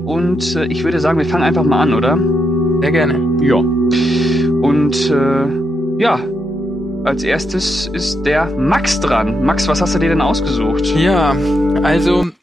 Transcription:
0.00 5.74 E2 medium
0.00 5.80 E3 medium
0.00 9.28 B3 medium
0.00 7.45 F#4 medium
0.00 9.27 G4 medium
5.78 12.23 G1 medium
5.78 12.23 G3 medium
6.24 12.23 A4 medium
6.63 12.23 D4 medium
8.87 12.23 B4 medium

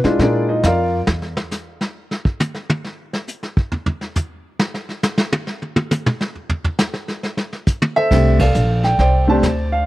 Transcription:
0.04 0.61 G#3 medium
0.04 0.21 D4 medium
0.04 0.61 E4 medium
0.04 0.61 F4 medium
0.04 muted upright bass stroke soft
0.04 snare soft
0.19 0.62 A#2 medium
0.19 0.49 D4 medium
0.19 0.49 G#4 medium
0.19 0.49 A#4 medium
0.19 0.49 D5 medium
0.19 brush sweep soft
0.19 kick soft
0.19 snare soft
0.49 0.64 D#4 medium
0.49 0.64 D#5 medium
0.63 1.06 F2 medium
0.63 0.99 F4 medium
0.63 0.99 A#4 medium
0.63 0.99 D5 medium
0.63 0.98 F5 medium
0.63 kick soft
0.63 snare medium
0.63 hi-hat pedal medium
1.07 1.35 E2 medium
1.07 snare medium
1.22 snare soft
1.37 snare medium
1.51 snare soft
1.51 hi-hat pedal medium
1.81 snare soft
2.11 snare soft
2.25 kick medium
2.40 hi-hat pedal medium
2.40 high tom loud
2.55 snare soft
2.70 high tom loud
2.84 snare soft
3.13 snare soft
3.28 hi-hat pedal medium
3.43 snare soft
3.57 kick medium
3.72 floor tom loud
3.86 floor tom medium
4.01 snare soft
4.16 floor tom medium
4.16 hi-hat pedal medium
4.59 snare loud
4.74 snare soft
4.89 snare soft
5.03 snare loud
5.03 hi-hat pedal medium
5.18 snare loud
5.32 high tom loud
5.47 snare soft
5.62 high tom soft
5.76 high tom loud
5.91 hi-hat pedal medium
5.91 high tom loud
6.06 mid tom loud
6.21 snare medium
6.35 floor tom soft
6.49 floor tom loud
6.64 floor tom medium
6.79 snare loud
6.79 hi-hat pedal medium
6.94 snare medium
7.08 snare soft
7.23 snare soft
7.37 snare medium
7.53 snare soft
7.67 kick medium
7.67 hi-hat pedal medium
7.82 high tom loud
7.96 8.40 A4 medium
7.96 8.80 C5 medium
7.96 8.37 E5 loud
7.96 high tom soft
8.11 8.54 C2 medium
8.11 8.37 A3 medium
8.11 8.37 C4 soft
8.11 8.37 D4 soft
8.11 8.38 G4 medium
8.11 brush sweep soft
8.11 kick medium
8.11 snare soft
8.11 crash medium
8.39 9.25 A4 medium
8.39 8.99 D5 medium
8.39 8.81 F5 medium
8.39 kick medium
8.39 ride medium
8.54 8.98 A#1 medium
8.54 hi-hat pedal medium
8.83 8.98 G5 medium
8.83 snare soft
8.99 9.42 C2 medium
8.99 9.29 C5 medium
8.99 9.29 D5 medium
8.99 9.29 G5 medium
8.99 brush sweep soft
8.99 kick soft
8.99 snare soft
9.27 9.41 A3 medium
9.27 9.42 C4 medium
9.27 9.42 D4 medium
9.27 9.42 G4 medium
9.27 9.85 C5 medium
9.27 9.85 D5 medium
9.27 9.74 A5 medium
9.43 9.86 D2 medium
9.43 kick soft
9.43 snare medium
9.43 hi-hat pedal soft
9.72 9.87 F5 medium

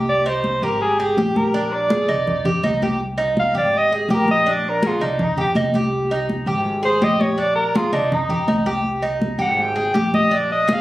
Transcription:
0.00 0.57 C2 medium
0.00 0.25 G4 medium
0.08 0.28 D5 loud
0.08 high conga soft
0.26 0.61 D#4 medium
0.26 0.65 C5 medium
0.26 high conga soft
0.44 high conga medium
0.62 1.13 G#1 medium
0.62 0.98 G4 medium
0.62 0.81 A#4 medium
0.81 1.01 G#4 medium
0.81 high conga soft
0.99 1.38 G4 medium
0.99 1.17 G#4 medium
0.99 high conga soft
1.17 2.03 A#1 medium
1.17 1.53 G4 medium
1.17 high conga medium
1.36 1.74 A#4 medium
1.36 high conga medium
1.54 1.89 D4 medium
1.54 high conga soft
1.73 2.45 D5 medium
1.73 high conga soft
1.90 2.08 G#4 medium
1.90 high conga loud
2.09 2.43 C2 medium
2.09 2.44 D#4 medium
2.09 high conga soft
2.27 high conga soft
2.27 low conga medium
2.45 2.62 A#1 medium
2.45 2.63 G4 medium
2.45 high conga soft
2.45 low conga medium
2.63 3.49 C2 medium
2.63 2.81 D#4 medium
2.63 high conga medium
2.82 3.00 G4 medium
2.82 high conga medium
3.00 high conga soft
3.18 3.53 D#4 medium
3.18 high conga soft
3.37 3.55 F5 medium
3.37 high conga medium
3.55 4.06 G#1 medium
3.55 3.90 G4 medium
3.55 3.79 D5 medium
3.73 3.93 D#5 loud
3.73 high conga soft
3.91 4.11 G4 soft
3.91 4.10 G#4 medium
3.91 high conga soft
4.08 4.94 A#1 medium
4.08 4.45 G4 medium
4.08 high conga medium
4.14 4.30 A#4 medium
4.28 4.53 D#5 loud
4.28 high conga medium
4.46 4.82 D4 medium
4.46 high conga soft
4.51 4.70 D5 medium
4.65 high conga soft
4.69 4.89 A#4 medium
4.83 5.00 G#4 medium
4.83 high conga medium
4.87 5.04 F4 medium
5.00 5.35 C2 medium
5.00 5.25 D4 medium
5.00 5.36 D#4 medium
5.00 high conga soft
5.19 high conga soft
5.19 low conga medium
5.23 5.40 D#4 medium
5.37 5.54 A#1 medium
5.37 5.55 G4 medium
5.37 high conga soft
5.37 low conga medium
5.41 5.51 G4 loud
5.55 6.41 C2 medium
5.55 5.74 D#4 medium
5.55 high conga medium
5.74 6.10 G4 medium
5.74 high conga medium
5.92 high conga soft
6.11 6.46 D#4 medium
6.11 high conga soft
6.29 high conga medium
6.46 6.98 G#1 medium
6.46 6.82 G4 medium
6.66 high conga soft
6.83 7.01 G#4 medium
6.83 7.05 C5 medium
6.83 high conga soft
7.01 7.87 A#1 medium
7.01 7.37 G4 medium
7.01 7.22 D#5 loud
7.01 high conga medium
7.21 7.41 C#5 medium
7.21 high conga medium
7.38 7.74 D4 medium
7.38 7.55 D5 medium
7.38 high conga soft
7.55 7.78 A#4 medium
7.55 high conga soft
7.75 7.93 F4 medium
7.75 7.93 G#4 medium
7.75 high conga medium
7.92 8.27 C2 medium
7.92 8.15 D4 medium
7.92 8.29 D#4 medium
7.92 high conga soft
8.12 8.67 D#4 medium
8.12 high conga soft
8.12 low conga medium
8.29 8.47 A#1 medium
8.29 8.48 G4 medium
8.29 high conga soft
8.29 low conga medium
8.47 9.34 C2 medium
8.47 8.66 D#4 medium
8.47 high conga medium
8.66 9.02 G4 medium
8.66 high conga medium
8.85 high conga soft
9.02 9.38 D#4 medium
9.02 high conga soft
9.22 high conga medium
9.38 9.90 G#1 medium
9.38 9.75 G4 medium
9.38 9.63 F#5 medium
9.59 10.14 G5 loud
9.59 high conga soft
9.76 9.94 G#4 medium
9.76 high conga soft
9.94 10.80 A#1 medium
9.94 10.30 G4 medium
9.94 high conga medium
10.14 10.37 D#5 medium
10.14 high conga medium
10.31 10.67 D4 medium
10.31 10.51 D5 medium
10.31 high conga soft
10.51 10.74 D#5 medium
10.51 high conga soft
10.68 10.80 G#4 medium
10.68 high conga medium
10.73 10.80 F5 medium

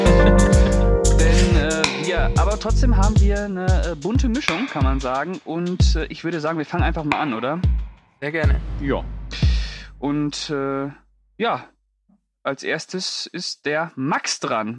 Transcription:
0.00 1.21 D3 medium
0.00 1.87 G3 medium
0.00 3.12 G3 medium
0.00 0.19 D4 medium
0.00 3.12 F4 medium
0.00 3.12 A#4 medium
0.05 0.45 G1 medium
0.05 2.39 F3 medium
0.05 shaker soft
0.19 0.38 D4 medium
0.38 2.06 D4 medium
0.38 shaker medium
0.53 0.95 G1 loud
0.53 kick loud
0.53 shaker medium
0.72 shaker soft
1.04 1.44 G1 medium
1.04 shaker medium
1.19 shaker medium
1.38 shaker soft
1.51 1.64 G1 medium
1.51 kick medium
1.71 shaker medium
1.84 finger snap medium
1.84 shaker medium
2.04 shaker soft
2.17 2.30 D1 loud
2.36 kick medium
2.36 shaker medium
2.51 shaker medium
2.69 3.09 G1 medium
2.69 shaker soft
3.03 shaker medium
3.16 kick loud
3.16 shaker medium
3.36 shaker soft
3.68 kick medium
3.68 shaker medium
3.83 shaker medium
4.02 shaker soft
4.15 kick medium
4.35 shaker medium
4.48 finger snap medium
4.48 shaker medium
4.68 shaker soft
4.81 kick medium
5.01 shaker medium
5.15 shaker medium
5.34 shaker soft
5.66 shaker medium
5.80 kick loud
5.80 shaker medium
6.00 shaker soft
6.33 shaker medium
6.47 shaker soft
6.65 shaker soft
6.79 kick medium
6.98 shaker medium
7.12 finger snap medium
7.12 shaker medium
7.31 shaker soft
7.64 kick medium
7.64 shaker medium
7.78 shaker medium
7.97 shaker soft
8.30 shaker medium
8.44 kick loud
8.44 impact medium
9.43 kick loud

